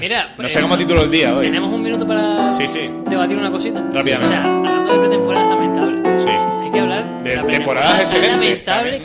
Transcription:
0.54 upright bass D2, nylon-string guitar D3 F#3 C#4 E4
1.23 upright bass A1, nylon-string guitar F#3 C#4 E4
1.45 upright bass A1, nylon-string guitar A2
1.91 upright bass A1, nylon-string guitar F#3 C#4 E4
2.37 upright bass E2, nylon-string guitar E3 B3 D4 G4
3.06 upright bass B1, nylon-string guitar G3 C#4 F4
3.29 upright bass A1, nylon-string guitar A2
3.74 upright bass F2, nylon-string guitar G3 C#4 F4
4.20 upright bass D2, nylon-string guitar D3 F#3 C#4 E4, hollow-body jazz guitar E4
4.44 hollow-body jazz guitar F#4
4.67 hollow-body jazz guitar F#4
4.89 upright bass A1, nylon-string guitar F#3 C#4 E4, hollow-body jazz guitar B4
5.12 upright bass A1, nylon-string guitar A2
5.36 upright bass A1, hollow-body jazz guitar A4
5.58 nylon-string guitar F#3 C#4 E4
5.82 hollow-body jazz guitar G4
6.04 upright bass F#2, nylon-string guitar F#3 C4 E4 A4, hollow-body jazz guitar F#4
6.27 hollow-body jazz guitar A4
6.72 upright bass C3, nylon-string guitar B3 D#4 A4
6.96 upright bass F2, nylon-string guitar F3
7.19 upright bass C2
7.42 nylon-string guitar B3 D#4 A4
7.87 upright bass E2, nylon-string guitar E3 G3 D4 F#4, hollow-body jazz guitar E4
8.12 hollow-body jazz guitar F#4
8.33 nylon-string guitar G3 D4 F#4, hollow-body jazz guitar F#4

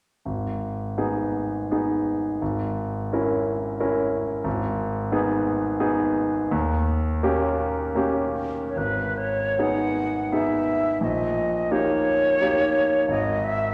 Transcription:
0.25 grand piano G#1
0.98 grand piano B3 D#4 G#4
1.71 grand piano B3 D#4 G#4
2.42 grand piano G#1
3.13 grand piano C#4 E4 A#4
3.80 grand piano C#4 E4 A#4
4.44 grand piano G#1
5.12 grand piano B3 D#4 G#4
5.80 grand piano B3 D#4 G#4
6.51 grand piano D#2
7.23 grand piano A#3 C#4 G4
7.95 grand piano A#3 C#4 G4
8.69 flute C#5
8.76 grand piano G#1, flute B4
9.17 flute C#5
9.59 grand piano B3 D#4 G#4, flute F#5
10.32 grand piano B3 D#4 G#4, flute E5
11.01 grand piano A#1, flute D#5
11.71 grand piano A#3 D#4 G4, flute C#5
12.41 grand piano A#3 D#4 G4
13.08 grand piano G#1, flute D#5
13.44 flute E5

